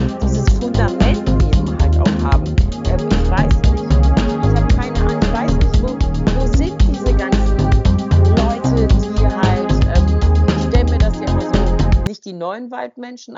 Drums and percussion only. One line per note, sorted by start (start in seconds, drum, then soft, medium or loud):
0.09 closed hi-hat medium
0.22 closed hi-hat soft
0.35 closed hi-hat soft
0.47 kick loud
0.47 closed hi-hat medium
0.61 closed hi-hat medium
0.74 closed hi-hat medium
0.88 closed hi-hat medium
1.00 snare loud
1.00 closed hi-hat medium
1.14 closed hi-hat medium
1.26 closed hi-hat medium
1.26 mid tom medium
1.40 kick medium
1.40 closed hi-hat medium
1.53 kick loud
1.53 closed hi-hat medium
1.66 closed hi-hat medium
1.79 kick medium
1.79 closed hi-hat medium
1.93 closed hi-hat medium
2.05 snare loud
2.05 closed hi-hat loud
2.19 closed hi-hat medium
2.32 kick loud
2.32 closed hi-hat medium
2.46 closed hi-hat medium
2.58 kick loud
2.58 closed hi-hat medium
2.72 closed hi-hat medium
2.85 closed hi-hat medium
2.99 closed hi-hat medium
3.11 snare loud
3.11 closed hi-hat medium
3.24 closed hi-hat medium
3.37 closed hi-hat medium
3.37 mid tom medium
3.51 kick medium
3.51 closed hi-hat medium
3.64 kick loud
3.64 closed hi-hat loud
3.77 closed hi-hat soft
3.90 closed hi-hat medium
3.90 mid tom loud
4.03 closed hi-hat medium
4.17 snare loud
4.17 closed hi-hat loud
4.29 closed hi-hat medium
4.43 closed hi-hat soft
4.56 closed hi-hat medium
4.70 kick loud
4.70 closed hi-hat medium
4.82 closed hi-hat medium
4.95 closed hi-hat medium
5.09 closed hi-hat soft
5.22 snare loud
5.22 closed hi-hat loud
5.35 closed hi-hat medium
5.48 closed hi-hat medium
5.48 mid tom medium
5.61 kick loud
5.61 closed hi-hat medium
5.74 kick loud
5.74 closed hi-hat medium
5.88 closed hi-hat medium
6.01 kick medium
6.01 closed hi-hat medium
6.14 closed hi-hat medium
6.27 snare loud
6.27 closed hi-hat loud
6.40 closed hi-hat soft
6.53 kick medium
6.53 closed hi-hat medium
6.67 closed hi-hat medium
6.80 kick medium
6.80 closed hi-hat medium
6.94 closed hi-hat medium
7.06 closed hi-hat medium
7.19 closed hi-hat soft
7.32 snare loud
7.32 closed hi-hat loud
7.46 closed hi-hat soft
7.59 closed hi-hat medium
7.59 mid tom medium
7.72 kick loud
7.72 closed hi-hat medium
7.85 kick loud
7.85 closed hi-hat medium
7.99 closed hi-hat soft
8.11 closed hi-hat medium
8.11 mid tom loud
8.25 closed hi-hat medium
8.37 snare loud
8.37 closed hi-hat loud
8.50 closed hi-hat medium
8.64 closed hi-hat soft
8.77 closed hi-hat soft
8.89 kick loud
8.89 closed hi-hat medium
9.03 closed hi-hat soft
9.16 closed hi-hat medium
9.30 closed hi-hat soft
9.43 snare loud
9.43 closed hi-hat loud
9.56 closed hi-hat soft
9.69 closed hi-hat medium
9.69 mid tom loud
9.81 kick loud
9.81 closed hi-hat medium
9.95 kick loud
9.95 closed hi-hat medium
10.08 closed hi-hat soft
10.21 kick medium
10.21 closed hi-hat medium
10.35 closed hi-hat soft
10.48 snare loud
10.48 closed hi-hat medium
10.61 closed hi-hat medium
10.74 kick loud
10.74 closed hi-hat medium
10.87 closed hi-hat medium
11.00 kick loud
11.00 closed hi-hat medium
11.14 closed hi-hat soft
11.27 closed hi-hat medium
11.40 closed hi-hat medium
11.54 snare loud
11.54 closed hi-hat medium
11.66 closed hi-hat medium
11.79 closed hi-hat medium
11.79 mid tom loud
11.92 kick loud
11.92 closed hi-hat medium